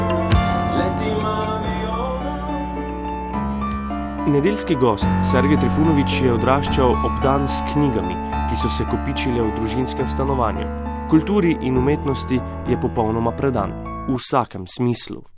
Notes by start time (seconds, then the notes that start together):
Already playing: F#1 F#2 A5
0.20 C#6
0.49 C#4 F#5
0.77 C#4 A5
1.06 C#4 A4
1.35 A5
1.64 B1 A5
1.92 D6
2.20 D4 F#5
2.48 D4 A5
2.76 D4 A4
3.05 A5
3.33 C#2 B5
3.61 D6
3.90 D4 F5
4.18 D4 B5
4.46 D4 B4
4.74 B5
5.01 F#1 F#2 A5
5.29 C#6
5.57 C#4 F#5
5.84 C#4 A5
6.12 C#4 A4
6.39 A5
6.66 D2 A5
6.94 C#6
7.21 C#4 F#5
7.49 C#4 A5
7.76 C#4 A4
8.04 A5
8.32 D2 A5
8.61 D6
8.88 D4 F5
9.16 D4 A5
9.43 D4 A4
9.71 A5
9.99 D2 A5
10.27 B5
10.56 B3 F5
10.85 B3 A5
11.15 B3 A4
11.45 A5
11.75 E1 E2 A5
12.06 C#6
12.37 C#4 E5
12.66 E2 G#5
12.96 B5
13.27 B3 E5
13.56 A1 E5
13.85 C#6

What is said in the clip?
Letim avionom. Nedeljski gost Sergej Trifunovič je odraščal obdan s knjigami, ki so se kopičile v družinskem stanovanju. Kulturi in umetnosti je popolnoma predan, v vsakem smislu.